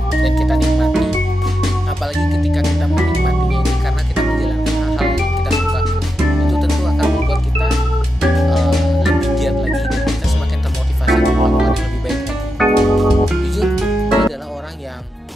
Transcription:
Already playing: G4
0.11 B1 D#4, ride
0.62 snare, hi-hat pedal, ride
0.94 B1 F#3 A3 D#4 E4, ride
1.11 F#1 F#4, ride
1.46 snare
1.63 snare, hi-hat pedal, ride
1.96 F#1, ride
2.13 E2 D4, ride
2.64 snare, hi-hat pedal, ride
2.90 D#4
2.97 E3 G3 D4 E4 F#4, ride
3.14 B1 F#4, ride
3.50 G4
3.65 snare, hi-hat pedal, ride
3.99 ride
4.15 A1 G3 C#4 D#4 F4, ride
4.66 snare, hi-hat pedal, ride
5.00 G3 C#4 F4
5.16 F1 G4, ride
5.51 A4, snare, ride
5.68 hi-hat pedal
5.85 snare
6.02 snare, ride
6.18 D2 D3 G3 C4 D4 E4, ride
6.69 snare, hi-hat pedal, ride
7.02 A3 D#4 E4 G4, ride
7.20 B1 G4
7.55 A4
7.71 snare, hi-hat pedal, ride
8.04 ride
8.21 E2 E3 B3 C#4 D4 G4, ride
8.55 snare
8.72 snare, hi-hat pedal, ride
9.06 G3 C#4 D4 F4, ride
9.22 A1 C#4, ride
9.67 D#4
9.73 C#4, hi-hat pedal
9.85 C4
9.90 snare
9.97 C#4
10.07 snare
10.24 D2, kick, crash
10.74 C2, hi-hat pedal, ride
11.07 A3 C4 D4 E4 F4 F#4, ride
11.25 B1 F#4, ride
11.60 G4
11.75 A1 E4, hi-hat pedal, ride
12.09 A1 C#4, snare, ride
12.26 G#1 D4, ride
12.60 G#1 G#3 B3 D4 F#4 G#4
12.76 F#1, snare, hi-hat pedal, ride
13.10 kick, ride
13.27 C#2 F3, ride
13.31 F4
13.62 F#3 F#4
13.77 G#1 G#4, hi-hat pedal, ride
13.82 G#3
14.11 F#3 A3 A#3 C#4 E4 A4 A#4, ride

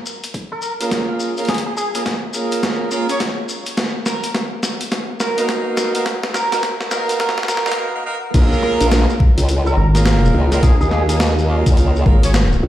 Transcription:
0.06 shekere
0.24 closed hi-hat, shekere
0.34 kick, closed hi-hat, shekere
0.52 A#4
0.62 shekere
0.81 A#3 C#4 F4 G#4 A#4, closed hi-hat, shekere
0.91 kick, snare, closed hi-hat, shekere
1.20 shekere
1.37 A#3 C#4 F4 G#4 A#4, closed hi-hat, shekere
1.45 snare, closed hi-hat, shekere
1.49 G#4, kick, closed hi-hat
1.54 closed hi-hat
1.58 closed hi-hat
1.66 G#4
1.77 G#4, shekere
1.95 A#3 C#4 F4 G#4 A#4, closed hi-hat, shekere
2.06 kick, snare, closed hi-hat, shekere
2.33 A#3 C#4 F4 G#4 A#4, shekere
2.52 closed hi-hat, shekere
2.63 kick, snare, closed hi-hat, shekere
2.91 A#3 C#4 F4 G#4 A#4, shekere
3.09 C#4 F4 G#4 C#5, closed hi-hat, shekere
3.20 kick, snare, closed hi-hat, shekere
3.49 shekere
3.66 closed hi-hat, shekere
3.77 kick, snare, closed hi-hat, shekere
4.06 A#4, snare, shekere
4.23 closed hi-hat, shekere
4.34 kick, snare, closed hi-hat, shekere
4.63 snare, shekere
4.81 closed hi-hat, shekere
4.92 kick, snare, closed hi-hat, shekere
5.20 A#4, snare, shekere
5.38 A#3 B3 D#4 F#4 A#4, closed hi-hat, shekere
5.49 kick, snare, closed hi-hat, shekere
5.77 snare, shekere
5.95 A#3 B3 D#4 F#4 A#4, closed hi-hat, shekere
6.06 kick, snare, closed hi-hat, shekere
6.23 snare
6.34 A#4, snare, shekere
6.52 A#3 B3 D#4 F#4 A#4, snare, closed hi-hat, shekere
6.63 kick, snare, closed hi-hat, shekere
6.81 snare
6.91 A#3 B3 D#4 F#4 A#4, snare, shekere
7.09 closed hi-hat, shekere
7.19 A#4, kick, snare, closed hi-hat, shekere
7.29 snare
7.38 snare
7.43 snare
7.48 A#4, snare, shekere
7.57 snare
7.66 A#3 B3 D#4 F#4 A#4, snare, shekere
7.72 snare, closed hi-hat
7.95 A#3 B3 D#4 F#4 A#4
8.06 A#3 B3 D#4 F#4 A#4
8.34 A#1 A#3 C#4 F4 G#4 A#4, kick, closed hi-hat, crash, shekere
8.53 shekere
8.62 A#4, snare
8.81 A#1, closed hi-hat, shekere
8.91 snare, closed hi-hat, shekere
9.10 shekere
9.20 kick
9.38 C#2, closed hi-hat, shekere
9.49 closed hi-hat, shekere
9.66 A#4, shekere
9.77 G#1
9.95 A#3 C#4 F4 G#4 A#4, snare, closed hi-hat, shekere
10.06 snare, closed hi-hat, shekere
10.25 shekere
10.34 C#2
10.52 A#3 C#4 F4 G#4 A#4, snare, closed hi-hat, shekere
10.63 A#1 G#4, kick, closed hi-hat, shekere
10.80 D#2 G#4, shekere
10.91 G#4, snare
11.09 A#3 C#4 F4 G#4 A#4, closed hi-hat, shekere
11.20 snare, closed hi-hat, shekere
11.39 shekere
11.49 A#3 C#4 F4 G#4 A#4
11.66 C#2, kick, closed hi-hat, shekere
11.77 closed hi-hat, shekere
11.96 shekere
12.06 G#1 A#3 C#4 F4 G#4 A#4, kick
12.23 C#4 F4 G#4 C#5, closed hi-hat, shekere
12.34 snare, closed hi-hat, shekere
12.52 shekere
12.63 C#2

